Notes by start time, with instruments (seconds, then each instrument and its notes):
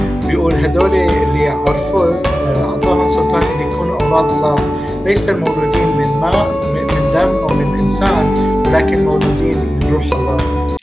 Already playing: analog synth bass G1, nylon-string guitar G2 D3 G3 B3 D4 G4, clean electric guitar G4
0.21 analog synth bass D2, nylon-string guitar D3 A3 D4 F#4, tambourine
0.50 nylon-string guitar D3 A3 D4 F#4, kick
0.66 nylon-string guitar A3 D4 F#4
0.79 nylon-string guitar D3 A3 D4 F#4, clean electric guitar A4, tambourine
0.95 nylon-string guitar A3 D4 F#4
1.08 nylon-string guitar D3 A3 D4 F#4, kick, clap
1.37 nylon-string guitar D3 A3 D4 F#4, tambourine
1.67 analog synth bass A1, clean electric guitar D5, kick
1.82 nylon-string guitar A3 D4 F#4
1.95 analog synth bass E2, nylon-string guitar D3 A3 D4 F#4, tambourine
2.06 clean electric guitar C#5
2.11 nylon-string guitar A3 D4 F#4
2.24 analog synth bass D2, nylon-string guitar D3 A3 D4 F#4, clean electric guitar D5, kick, clap
2.53 analog synth bass C#2, nylon-string guitar D3 A3 D4 F#4, tambourine
2.83 analog synth bass D2, nylon-string guitar D3 A3 D4 F#4, clean electric guitar A4, kick
2.99 nylon-string guitar A3 D4 F#4
3.12 nylon-string guitar D3 A3 D4 F#4, tambourine
3.28 nylon-string guitar A3 D4 F#4
3.41 nylon-string guitar D3 A3 D4 F#4, clean electric guitar B4, kick, clap
3.57 nylon-string guitar A3 D4 F#4
3.69 nylon-string guitar D3 A3 D4 F#4, tambourine
4.00 analog synth bass A1, clean electric guitar A4, kick
4.15 nylon-string guitar A3 D4 F#4
4.28 analog synth bass F#1, nylon-string guitar D3 A3 D4 F#4, tambourine
4.44 nylon-string guitar A3 D4 F#4
4.57 analog synth bass E1, nylon-string guitar D3 A3 D4 F#4, kick, clap
4.86 analog synth bass G1, nylon-string guitar D3 A3 D4 F#4, tambourine
5.15 analog synth bass A1, nylon-string guitar A2 E3 A3 C#4 A4, kick
5.30 nylon-string guitar A3 C#4 A4
5.44 nylon-string guitar E3 A3 C#4 A4, clean electric guitar A4, tambourine
5.60 nylon-string guitar A3 C#4 A4
5.73 nylon-string guitar A2 E3 A3 C#4 A4, kick, clap
5.91 nylon-string guitar A3 C#4 A4
6.03 nylon-string guitar E3 A3 C#4 A4, tambourine
6.32 analog synth bass E2, clean electric guitar C#5, kick
6.48 nylon-string guitar A3 C#4 A4
6.61 analog synth bass C#2, nylon-string guitar E3 A3 C#4 A4, tambourine
6.78 nylon-string guitar A3 C#4 A4
6.90 analog synth bass A1, nylon-string guitar A2 E3 A3 C#4 A4, clean electric guitar C#5, kick, clap
7.19 analog synth bass F#1, nylon-string guitar E3 A3 C#4 A4, tambourine
7.48 analog synth bass G1, nylon-string guitar G2 D3 G3 B3 D4 G4, clean electric guitar B4, kick
7.64 nylon-string guitar G3 B3 D4 G4
7.77 nylon-string guitar G3 B3 D4 G4, tambourine
7.93 nylon-string guitar G3 B3 D4 G4
8.06 nylon-string guitar G2 D3 G3 B3 D4 G4, clean electric guitar A4, kick, clap
8.22 nylon-string guitar G3 B3 D4 G4
8.35 nylon-string guitar G3 B3 D4 G4, tambourine
8.64 analog synth bass D2, clean electric guitar G4, kick
8.80 nylon-string guitar G3 B3 D4 G4
8.94 analog synth bass B1, nylon-string guitar G3 B3 D4 G4, tambourine
9.10 nylon-string guitar G3 B3 D4 G4
9.22 analog synth bass G1, nylon-string guitar G2 D3 G3 B3 D4 G4, kick, clap
9.52 analog synth bass D2, nylon-string guitar D3 A3 D4 F#4, tambourine
9.81 nylon-string guitar D3 A3 D4 F#4, kick
9.98 nylon-string guitar A3 D4 F#4
10.10 nylon-string guitar D3 A3 D4 F#4, clean electric guitar B4, tambourine
10.26 nylon-string guitar A3 D4 F#4
10.39 nylon-string guitar D3 A3 D4 F#4, kick, clap
10.56 nylon-string guitar A3 D4 F#4
10.69 nylon-string guitar D3 A3 D4 F#4, tambourine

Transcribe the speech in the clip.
بيقول هدول اللي عرفوا آه، اعطاهم سلطان ان يكونوا اولاد الله ليس المولودين من ماء من من دم او من انسان ولكن مولودين من روح الله